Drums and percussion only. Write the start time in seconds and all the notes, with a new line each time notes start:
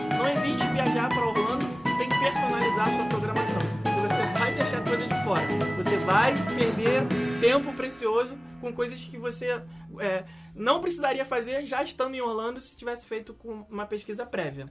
0.11 kick, closed hi-hat
0.24 cross-stick
0.36 closed hi-hat, high conga
0.49 closed hi-hat
0.60 kick, cross-stick, closed hi-hat
0.74 high conga
0.85 closed hi-hat, high conga, low conga
0.98 closed hi-hat
1.11 kick, closed hi-hat
1.35 cross-stick, closed hi-hat
1.48 closed hi-hat, high conga
1.60 kick, closed hi-hat
1.85 closed hi-hat, high conga, low conga
1.99 closed hi-hat
2.10 kick, closed hi-hat
2.24 cross-stick
2.35 closed hi-hat, high conga
2.49 closed hi-hat
2.61 kick, cross-stick, closed hi-hat
2.73 high conga
2.85 closed hi-hat, high conga, low conga
2.99 closed hi-hat
3.11 kick, closed hi-hat
3.36 cross-stick, closed hi-hat
3.48 closed hi-hat, high conga
3.60 kick, closed hi-hat
3.85 closed hi-hat, high conga, low conga
3.98 closed hi-hat
4.10 kick, closed hi-hat
4.23 cross-stick
4.35 closed hi-hat, high conga
4.48 closed hi-hat
4.60 kick, cross-stick, closed hi-hat
4.74 high conga
4.86 closed hi-hat, high conga, low conga
4.99 closed hi-hat
5.11 kick, closed hi-hat
5.24 low conga
5.35 cross-stick, closed hi-hat
5.48 closed hi-hat, high conga
5.61 kick, closed hi-hat
5.85 cross-stick, closed hi-hat, high conga, low conga
5.99 closed hi-hat
6.10 kick, closed hi-hat
6.23 cross-stick
6.35 closed hi-hat, high conga
6.48 closed hi-hat
6.61 kick, snare, high conga
6.73 high conga
6.86 mid tom, low conga
6.98 floor tom, low conga
7.10 kick, crash, high conga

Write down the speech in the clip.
Não existe viajar para Orlando sem personalizar a sua programação, porque você vai deixar coisa de fora. Você vai perder tempo precioso com coisas que você eh, não precisaria fazer já estando em Orlando se tivesse feito com uma pesquisa prévia.